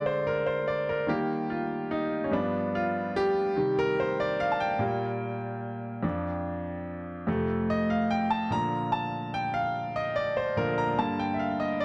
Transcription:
grand piano
Already playing: D3 G#3 D4 D5
0.06 C5
0.27 A#4
0.47 C5
0.68 D5
0.89 A#4
1.07 D#3 G3 A#3 G4
1.50 F4
1.91 D#4
2.24 C#4
2.31 G2 F3 B3 D4
2.75 F4
3.16 G4
3.56 C3 D#3 G3
3.79 A#4
4.00 C5
4.20 D5
4.40 F5
4.52 A5
4.60 G5
4.79 A#2 G3 A#3
6.03 F2 F3 D4
7.27 F2 C3 A3
7.70 D#5
7.90 F5
8.11 G5
8.31 A5
8.50 A#2 D3 F3 A#5
8.92 A5
9.34 G5
9.54 F5
9.96 D#5
10.16 D5
10.37 C5
10.57 A#2 D3 F3 A#4
10.78 A#5
10.98 G2 D3 A#3 A5
11.19 G5
11.34 E5
11.39 F5
11.60 D#5
11.80 D5

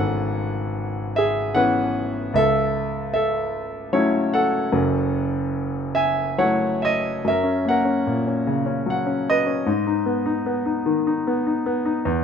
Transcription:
grand piano
Already playing: E3 B3 C#4 A4 B4 F#5 G#5
0.00 G#1
1.16 G#4 E5
1.55 E3 B3 C#4 B4 F#5
2.34 C#2 A4 E5
3.14 A4 E5
3.93 F#3 A3 C#4 E4 C#5
4.34 A4 F#5
4.72 F#1 F#2
5.95 E5 G#5
6.38 F#3 A3 E4 C#5 F#5
6.82 D#5 E5
7.25 F#2 E5
7.30 A#4
7.43 C#4
7.65 A#3 F#5
7.70 A#4
7.85 C#4
8.07 A#2
8.27 C#4
8.47 C#3
8.66 C#4
8.86 F#3
8.90 F#5
9.07 C#4
9.30 B4 D#5
9.46 C#4
9.66 G#2
9.87 D#4
10.06 B3
10.26 D#4
10.46 B3
10.66 D#4
10.86 D#3
11.07 D#4
11.27 B3
11.47 D#4
11.66 B3
11.85 D#4
12.05 E2

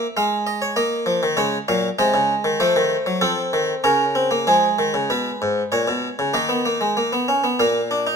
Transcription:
harpsichord
Already playing: E5
0.17 G#3 F5
0.47 D#5
0.62 C#5
0.76 A#3 D#5
1.06 F3
1.23 D#3
1.37 C#3 G#3 C#5
1.68 A#2 F#3 F5
1.99 C3 G#3 D#5
2.14 C#3
2.44 D#3
2.60 F3 A3 C5
2.76 D#3
3.06 F#3
3.21 F3 C4 A4
3.53 D#3
3.84 C#3 C#4 A#4
4.15 C4
4.31 A#3
4.47 F3 G#3 G#4
4.79 D#3
4.94 C#3
5.10 B2 B4
5.42 G#2
5.72 A#2 C#5
5.88 B2
6.19 C#3
6.34 D#3 A#3 D#5
6.49 B3
6.66 A#3
6.81 G#3
6.97 A#3
7.13 B3
7.28 C#4
7.44 B3
7.59 A#2 A#3 F5
7.91 D4
8.07 D#4

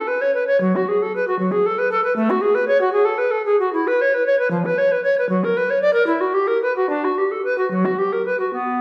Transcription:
recorder
0.07 B4
0.21 C#5
0.34 B4
0.47 C#5
0.60 F#3
0.75 F#4
0.88 G#4
1.02 A4
1.16 B4
1.28 F#4
1.39 F#3
1.51 G#4
1.66 A4
1.78 B4
1.91 A4
2.04 B4
2.16 A3
2.30 F#4
2.41 G#4
2.55 B4
2.68 C#5
2.81 F#4
2.92 G#4
3.05 A4
3.18 B4
3.31 A4
3.45 G#4
3.60 F#4
3.73 E4
3.87 B4
4.01 C#5
4.14 B4
4.26 C#5
4.39 B4
4.51 F3
4.65 B4
4.78 C#5
4.92 B4
5.04 C#5
5.18 B4
5.29 F#3
5.44 A#4
5.57 B4
5.70 C#5
5.82 D5
5.93 A#4
6.07 E4
6.21 F#4
6.34 G4
6.47 A#4
6.62 B4
6.76 F#4
6.89 D4
7.04 F#4
7.18 G4
7.31 A4
7.44 B4
7.58 F#4
7.70 F#3
7.85 F#4
7.98 G4
8.12 A#4
8.26 B4
8.40 F#4
8.53 B3

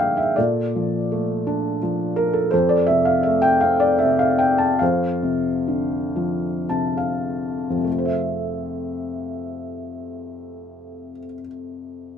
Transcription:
felt piano
Already playing: G2 D3 F3 A#3 A#4 D5 E5 G5
0.00 F5
0.17 E5
0.36 A#2 A4 D5
0.76 F3
1.12 A3
1.47 D4
1.82 F3
2.16 A#4
2.33 A4
2.51 F2 A4 C5
2.69 D5
2.87 C3 E5
3.05 F5
3.23 A3 E5
3.42 G5
3.61 C4 F5
3.80 D5
3.98 E5
4.03 C3
4.19 F5
4.39 G5
4.58 A5
4.79 F2 C5 F5
5.23 C3
5.68 D3
6.16 F3
6.69 C3 A5
6.97 F5
7.70 F2
7.77 C3
7.84 A3
7.91 F4
7.98 C5
8.05 E5

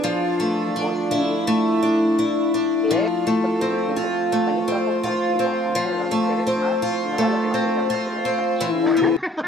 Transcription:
twelve-string acoustic guitar
Already playing: B3 D4 G#4
0.04 F3
0.40 A3
0.76 D4
1.11 E4
1.47 A3
1.82 D4
2.19 E4
2.54 D4
2.91 F3
3.27 A3
3.61 C4
3.96 F4
4.32 A3
4.68 C4
5.04 F4
5.39 C4
5.75 F3
6.11 A3
6.47 C4
6.82 F4
7.18 A3
7.54 C4
7.90 F4
8.25 C4
8.61 E3
8.97 B3

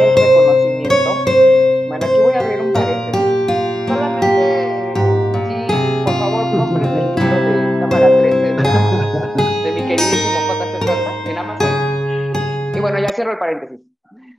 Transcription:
steel-string acoustic guitar
Already playing: C3 C5
0.17 C5
0.85 C5
0.90 C#5
1.27 C5
2.01 C5
2.40 G4
2.74 A#2 A#4
3.13 G4
3.48 F4
3.87 A#3
4.22 G4
4.95 G#2 G4
5.34 A#2
5.69 C3 G#4
6.07 F4
6.84 C4
7.17 C3 G3 E4
7.21 C4
7.91 C5
8.31 E4
8.64 G#2 G#4
9.38 G#4
9.79 C4
9.98 D#4
10.13 A#4
10.81 A#4
10.87 C5
11.26 D#4
11.60 C#3 G#4
12.34 G#4
12.74 G#3

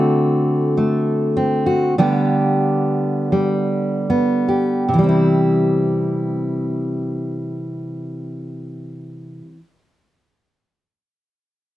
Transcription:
steel-string acoustic guitar
Already playing: D3 A3 C4 F#4
0.77 A3
1.37 C4
1.66 F#4
1.98 D3 G3 B3 G4
3.32 G3
4.10 B3
4.48 G4
4.89 C3
4.94 E3
4.99 G3
5.03 C4
5.09 E4

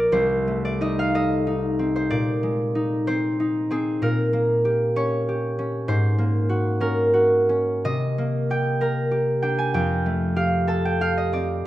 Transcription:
harp
Already playing: C4 F4 A#4 D5
0.12 C2 C5
0.47 A3
0.65 D5
0.81 D#4 D#5
0.99 F5
1.15 A4 D#5
1.47 D#4
1.79 C4
1.96 C5
2.10 A#2 D5
2.43 G#3
2.75 D#4
3.07 C4 C5
3.40 D#4
3.71 C4 G#4
4.02 A#2 A#4
4.33 A#3
4.65 G4
4.96 C#4 C#5
5.29 G4
5.59 C#4
5.88 G#2 C5
6.18 A#3
6.49 F#4
6.80 C#4 A#4
7.14 F#4
7.49 C#4
7.85 C3 D#5
8.18 A#3
8.50 G4 G5
8.81 A#4 A#5
9.11 G4
9.42 D4 G5
9.58 G#5
9.74 F2 G5
10.06 A3
10.36 G4 F5
10.67 A4 A5
10.85 G5
11.01 G4 F5
11.17 D#5
11.33 C4 D5

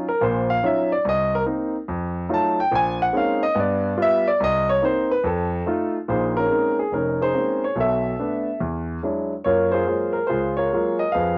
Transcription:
grand piano
0.08 A#4
0.21 A#1 A#2 C5
0.50 F5
0.63 F#3 C#4 D#4 F4 E5
0.92 D5
1.05 C2
1.09 D#5
1.35 A#4
1.46 A#3 C4 D#4
1.88 F2
2.29 F#3 A3 D#4 F4
2.34 A5
2.60 G5
2.72 A#1 G#5
3.02 F#5
3.13 G#3 A#3 C4 C#4 D#4
3.17 F5
3.43 D#5
3.55 G2 B3
3.60 D5
3.97 G3 B3 F4
4.02 E5
4.28 D5
4.40 C2 D#5
4.69 C#5
4.82 A#3 C4 D#4 C5
5.11 B4
5.24 F2 A4
5.66 A3 D#4 F4
6.08 A#1 A#2 D#4 G#4 C5
6.37 C#4 D#4 A#4
6.50 G#3 A#3 C4 C#4 D#4
6.79 G#4
6.92 F1 C#4 D#4 A#4
7.21 D#4 G#4 C5
7.34 G#3 A#3 C4 C#4 D#4
7.64 C#5
7.76 B1 B2
7.80 A4 E5
8.20 A3 B3 D4
8.61 E2
9.03 F#3 G#3 D4 E4
9.45 F#2 A#3 F4 A#4 C#5
9.72 F4 G#4 C5
9.87 F#3 G#3 A#3 F4
10.13 A#4
10.27 C#2 F4 G#4 C5
10.57 F4 A#4 C#5
10.73 F#3 G#3 A#3 F4
10.99 D#5
11.12 F2 F3 G#4 B4 F5

